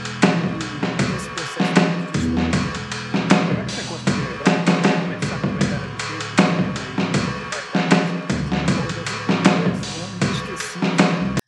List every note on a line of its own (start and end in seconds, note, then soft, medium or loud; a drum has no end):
0.00 0.96 E1 loud
0.05 ride soft
0.22 snare loud
0.22 ride medium
0.44 kick medium
0.61 ride medium
0.83 snare soft
0.99 kick loud
0.99 ride medium
1.38 ride medium
1.60 snare soft
1.76 snare medium
1.76 ride medium
2.14 2.49 E2 medium
2.14 kick medium
2.14 ride medium
2.37 snare soft
2.53 4.03 E1 loud
2.53 kick loud
2.53 ride medium
2.75 ride soft
2.92 ride medium
3.14 snare soft
3.30 snare loud
3.30 ride medium
3.51 kick medium
3.69 open hi-hat medium
4.07 kick loud
4.07 ride medium
4.46 snare medium
4.46 ride medium
4.66 snare medium
4.66 ride medium
4.84 snare loud
4.84 ride medium
5.06 5.58 D1 medium
5.22 kick medium
5.22 ride medium
5.44 kick medium
5.61 7.11 D1 loud
5.61 kick loud
5.61 ride medium
5.99 ride medium
6.20 ride soft
6.38 snare loud
6.38 ride medium
6.59 kick medium
6.76 ride medium
6.98 snare soft
7.14 kick loud
7.14 ride medium
7.52 ride medium
7.75 snare soft
7.91 snare loud
7.91 ride medium
8.30 8.64 D2 medium
8.30 kick medium
8.30 ride medium
8.52 snare soft
8.68 10.19 D1 loud
8.68 kick loud
8.68 ride medium
8.89 ride soft
9.07 ride medium
9.29 snare soft
9.45 snare loud
9.45 ride medium
9.66 kick medium
9.83 open hi-hat medium
10.21 kick loud
10.21 ride medium
10.60 ride medium
10.82 snare soft
10.98 snare loud
10.98 ride medium
11.20 11.39 C2 medium